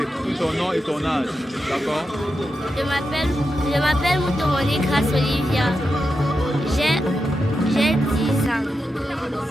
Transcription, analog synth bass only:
0, 0, Header, 1, 2, 480
1, 0, Start_track
1, 0, Key_signature, 2, "major"
1, 0, Tempo, 697674
1, 300, Time_signature, 4, 2, 24, 8
1, 5822, End_track
2, 0, Start_track
2, 0, Title_t, "Analog synth bass"
2, 0, Program_c, 0, 38
2, 2220, Note_on_c, 0, 38, 77
2, 2294, Note_off_c, 0, 38, 0
2, 2340, Note_on_c, 0, 50, 71
2, 2451, Note_off_c, 0, 50, 0
2, 2460, Note_on_c, 0, 38, 97
2, 2505, Note_off_c, 0, 38, 0
2, 2581, Note_on_c, 0, 50, 93
2, 2654, Note_off_c, 0, 50, 0
2, 2701, Note_on_c, 0, 38, 97
2, 2745, Note_off_c, 0, 38, 0
2, 2821, Note_on_c, 0, 50, 67
2, 2894, Note_off_c, 0, 50, 0
2, 2941, Note_on_c, 0, 54, 97
2, 3014, Note_off_c, 0, 54, 0
2, 3060, Note_on_c, 0, 50, 76
2, 3134, Note_off_c, 0, 50, 0
2, 3180, Note_on_c, 0, 45, 76
2, 3254, Note_off_c, 0, 45, 0
2, 3300, Note_on_c, 0, 54, 73
2, 3411, Note_off_c, 0, 54, 0
2, 3419, Note_on_c, 0, 57, 91
2, 3494, Note_off_c, 0, 57, 0
2, 3539, Note_on_c, 0, 50, 96
2, 3614, Note_off_c, 0, 50, 0
2, 3660, Note_on_c, 0, 38, 94
2, 3704, Note_off_c, 0, 38, 0
2, 3780, Note_on_c, 0, 45, 101
2, 3891, Note_off_c, 0, 45, 0
2, 3900, Note_on_c, 0, 54, 94
2, 3974, Note_off_c, 0, 54, 0
2, 4020, Note_on_c, 0, 42, 72
2, 4094, Note_off_c, 0, 42, 0
2, 4139, Note_on_c, 0, 38, 76
2, 4214, Note_off_c, 0, 38, 0
2, 4260, Note_on_c, 0, 50, 75
2, 4371, Note_off_c, 0, 50, 0
2, 4380, Note_on_c, 0, 38, 96
2, 4424, Note_off_c, 0, 38, 0
2, 4500, Note_on_c, 0, 50, 94
2, 4574, Note_off_c, 0, 50, 0
2, 4620, Note_on_c, 0, 38, 97
2, 4664, Note_off_c, 0, 38, 0
2, 4739, Note_on_c, 0, 50, 71
2, 4813, Note_off_c, 0, 50, 0
2, 4859, Note_on_c, 0, 54, 95
2, 4934, Note_off_c, 0, 54, 0
2, 4979, Note_on_c, 0, 50, 75
2, 5054, Note_off_c, 0, 50, 0
2, 5098, Note_on_c, 0, 45, 77
2, 5173, Note_off_c, 0, 45, 0
2, 5219, Note_on_c, 0, 54, 74
2, 5331, Note_off_c, 0, 54, 0
2, 5339, Note_on_c, 0, 57, 94
2, 5413, Note_off_c, 0, 57, 0
2, 5459, Note_on_c, 0, 50, 97
2, 5534, Note_off_c, 0, 50, 0
2, 5578, Note_on_c, 0, 38, 96
2, 5624, Note_off_c, 0, 38, 0
2, 5700, Note_on_c, 0, 45, 100
2, 5811, Note_off_c, 0, 45, 0
2, 5822, End_track
0, 0, End_of_file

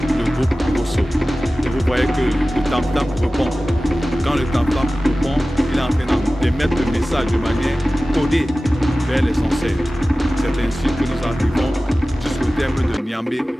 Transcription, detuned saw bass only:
0, 0, Header, 1, 2, 480
1, 0, Start_track
1, 0, Key_signature, 1, "minor"
1, 0, Tempo, 342857
1, 1319, Time_signature, 4, 2, 24, 8
1, 18159, End_track
2, 0, Start_track
2, 0, Title_t, "Detuned saw bass"
2, 0, Program_c, 0, 39
2, 120, Note_on_c, 0, 28, 90
2, 820, Note_off_c, 0, 28, 0
2, 1318, Note_on_c, 0, 28, 94
2, 2019, Note_off_c, 0, 28, 0
2, 2038, Note_on_c, 0, 28, 96
2, 2739, Note_off_c, 0, 28, 0
2, 2759, Note_on_c, 0, 30, 94
2, 3460, Note_off_c, 0, 30, 0
2, 3478, Note_on_c, 0, 28, 101
2, 3939, Note_off_c, 0, 28, 0
2, 5159, Note_on_c, 0, 28, 96
2, 5860, Note_off_c, 0, 28, 0
2, 5879, Note_on_c, 0, 28, 93
2, 6580, Note_off_c, 0, 28, 0
2, 6599, Note_on_c, 0, 30, 93
2, 7300, Note_off_c, 0, 30, 0
2, 7320, Note_on_c, 0, 28, 102
2, 7780, Note_off_c, 0, 28, 0
2, 7800, Note_on_c, 0, 28, 96
2, 8500, Note_off_c, 0, 28, 0
2, 8999, Note_on_c, 0, 28, 99
2, 9700, Note_off_c, 0, 28, 0
2, 9718, Note_on_c, 0, 28, 96
2, 10420, Note_off_c, 0, 28, 0
2, 10440, Note_on_c, 0, 30, 94
2, 11140, Note_off_c, 0, 30, 0
2, 11159, Note_on_c, 0, 28, 108
2, 11620, Note_off_c, 0, 28, 0
2, 12119, Note_on_c, 0, 35, 102
2, 12820, Note_off_c, 0, 35, 0
2, 12839, Note_on_c, 0, 28, 93
2, 13540, Note_off_c, 0, 28, 0
2, 13559, Note_on_c, 0, 28, 93
2, 14260, Note_off_c, 0, 28, 0
2, 14279, Note_on_c, 0, 30, 93
2, 14980, Note_off_c, 0, 30, 0
2, 14999, Note_on_c, 0, 28, 98
2, 15460, Note_off_c, 0, 28, 0
2, 15480, Note_on_c, 0, 28, 88
2, 16180, Note_off_c, 0, 28, 0
2, 16679, Note_on_c, 0, 28, 96
2, 17380, Note_off_c, 0, 28, 0
2, 17399, Note_on_c, 0, 28, 96
2, 18100, Note_off_c, 0, 28, 0
2, 18159, End_track
0, 0, End_of_file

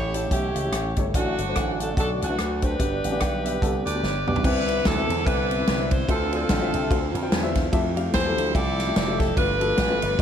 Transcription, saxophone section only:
0, 0, Header, 1, 2, 480
1, 0, Start_track
1, 0, Key_signature, 0, "major"
1, 0, Tempo, 411805
1, 1330, Time_signature, 4, 2, 24, 8
1, 11907, End_track
2, 0, Start_track
2, 0, Title_t, "Saxophone section"
2, 0, Program_c, 0, 65
2, 0, Note_on_c, 0, 64, 71
2, 0, Note_on_c, 0, 67, 64
2, 0, Note_on_c, 0, 73, 98
2, 144, Note_off_c, 0, 73, 0
2, 176, Note_on_c, 0, 69, 75
2, 317, Note_off_c, 0, 64, 0
2, 318, Note_off_c, 0, 67, 0
2, 356, Note_off_c, 0, 69, 0
2, 364, Note_on_c, 0, 61, 59
2, 367, Note_on_c, 0, 64, 53
2, 369, Note_on_c, 0, 67, 74
2, 1132, Note_off_c, 0, 67, 0
2, 1142, Note_off_c, 0, 61, 0
2, 1142, Note_off_c, 0, 64, 0
2, 1340, Note_on_c, 0, 57, 60
2, 1342, Note_on_c, 0, 62, 62
2, 1348, Note_on_c, 0, 66, 92
2, 2058, Note_off_c, 0, 66, 0
2, 2110, Note_on_c, 0, 69, 76
2, 2255, Note_off_c, 0, 57, 0
2, 2256, Note_off_c, 0, 62, 0
2, 2304, Note_off_c, 0, 69, 0
2, 2312, Note_on_c, 0, 66, 59
2, 2314, Note_on_c, 0, 62, 58
2, 2324, Note_on_c, 0, 69, 76
2, 2444, Note_off_c, 0, 69, 0
2, 2580, Note_off_c, 0, 62, 0
2, 2586, Note_off_c, 0, 66, 0
2, 2593, Note_on_c, 0, 57, 53
2, 2594, Note_on_c, 0, 62, 59
2, 2600, Note_on_c, 0, 66, 81
2, 3039, Note_off_c, 0, 66, 0
2, 3052, Note_off_c, 0, 62, 0
2, 3066, Note_on_c, 0, 62, 58
2, 3073, Note_on_c, 0, 67, 65
2, 3077, Note_on_c, 0, 71, 82
2, 3222, Note_off_c, 0, 57, 0
2, 4488, Note_off_c, 0, 67, 0
2, 4488, Note_off_c, 0, 71, 0
2, 4498, Note_on_c, 0, 74, 92
2, 4502, Note_on_c, 0, 67, 76
2, 4502, Note_on_c, 0, 71, 75
2, 4661, Note_off_c, 0, 62, 0
2, 4947, Note_off_c, 0, 74, 0
2, 4989, Note_on_c, 0, 74, 82
2, 5136, Note_off_c, 0, 67, 0
2, 5137, Note_off_c, 0, 71, 0
2, 5173, Note_off_c, 0, 74, 0
2, 5184, Note_on_c, 0, 71, 92
2, 5185, Note_on_c, 0, 64, 74
2, 5188, Note_on_c, 0, 62, 75
2, 5646, Note_off_c, 0, 62, 0
2, 5650, Note_off_c, 0, 64, 0
2, 5660, Note_on_c, 0, 62, 65
2, 5663, Note_off_c, 0, 71, 0
2, 5664, Note_on_c, 0, 64, 69
2, 5665, Note_on_c, 0, 69, 92
2, 6116, Note_off_c, 0, 64, 0
2, 6120, Note_off_c, 0, 62, 0
2, 6130, Note_on_c, 0, 64, 60
2, 6133, Note_on_c, 0, 71, 85
2, 6134, Note_on_c, 0, 62, 67
2, 6143, Note_off_c, 0, 69, 0
2, 6894, Note_off_c, 0, 71, 0
2, 6911, Note_on_c, 0, 72, 90
2, 7045, Note_off_c, 0, 64, 0
2, 7047, Note_off_c, 0, 62, 0
2, 7104, Note_off_c, 0, 72, 0
2, 7105, Note_on_c, 0, 60, 67
2, 7106, Note_on_c, 0, 69, 87
2, 7107, Note_on_c, 0, 65, 65
2, 7362, Note_off_c, 0, 69, 0
2, 7384, Note_off_c, 0, 60, 0
2, 7387, Note_off_c, 0, 65, 0
2, 7398, Note_on_c, 0, 60, 61
2, 7401, Note_on_c, 0, 65, 61
2, 7402, Note_on_c, 0, 69, 81
2, 8296, Note_off_c, 0, 60, 0
2, 8297, Note_off_c, 0, 65, 0
2, 8298, Note_off_c, 0, 69, 0
2, 9484, Note_on_c, 0, 72, 108
2, 9491, Note_on_c, 0, 69, 79
2, 9494, Note_on_c, 0, 64, 83
2, 9929, Note_off_c, 0, 72, 0
2, 9957, Note_off_c, 0, 69, 0
2, 9966, Note_on_c, 0, 74, 107
2, 9971, Note_on_c, 0, 69, 77
2, 9972, Note_on_c, 0, 67, 75
2, 10399, Note_off_c, 0, 64, 0
2, 10414, Note_off_c, 0, 74, 0
2, 10428, Note_on_c, 0, 74, 102
2, 10694, Note_off_c, 0, 74, 0
2, 10700, Note_off_c, 0, 69, 0
2, 10714, Note_on_c, 0, 69, 91
2, 10877, Note_off_c, 0, 67, 0
2, 10916, Note_off_c, 0, 69, 0
2, 10921, Note_on_c, 0, 71, 111
2, 10922, Note_on_c, 0, 65, 70
2, 10926, Note_on_c, 0, 62, 71
2, 11907, Note_off_c, 0, 62, 0
2, 11907, Note_off_c, 0, 65, 0
2, 11907, Note_off_c, 0, 71, 0
2, 11907, End_track
0, 0, End_of_file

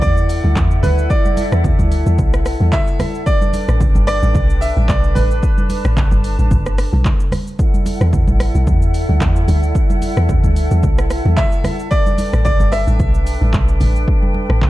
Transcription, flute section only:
0, 0, Header, 1, 2, 480
1, 0, Start_track
1, 0, Key_signature, 1, "minor"
1, 0, Tempo, 540541
1, 980, Time_signature, 4, 2, 24, 8
1, 13045, End_track
2, 0, Start_track
2, 0, Title_t, "Flute section"
2, 0, Program_c, 0, 73
2, 0, Note_on_c, 0, 64, 86
2, 0, Note_on_c, 0, 69, 74
2, 0, Note_on_c, 0, 74, 73
2, 0, Note_on_c, 0, 78, 89
2, 2864, Note_off_c, 0, 74, 0
2, 2864, Note_off_c, 0, 78, 0
2, 2865, Note_off_c, 0, 64, 0
2, 2900, Note_on_c, 0, 79, 88
2, 2901, Note_on_c, 0, 62, 86
2, 2901, Note_on_c, 0, 71, 78
2, 4801, Note_off_c, 0, 79, 0
2, 4822, Note_on_c, 0, 81, 90
2, 6469, Note_off_c, 0, 81, 0
2, 6477, Note_off_c, 0, 62, 0
2, 6479, Note_off_c, 0, 71, 0
2, 6495, Note_off_c, 0, 69, 0
2, 6741, Note_on_c, 0, 64, 82
2, 6741, Note_on_c, 0, 69, 75
2, 6741, Note_on_c, 0, 74, 74
2, 6741, Note_on_c, 0, 78, 86
2, 10545, Note_off_c, 0, 64, 0
2, 10545, Note_off_c, 0, 74, 0
2, 10545, Note_off_c, 0, 78, 0
2, 10582, Note_on_c, 0, 62, 84
2, 10582, Note_on_c, 0, 71, 79
2, 10582, Note_on_c, 0, 79, 92
2, 13045, Note_off_c, 0, 62, 0
2, 13045, Note_off_c, 0, 69, 0
2, 13045, Note_off_c, 0, 71, 0
2, 13045, Note_off_c, 0, 79, 0
2, 13045, End_track
0, 0, End_of_file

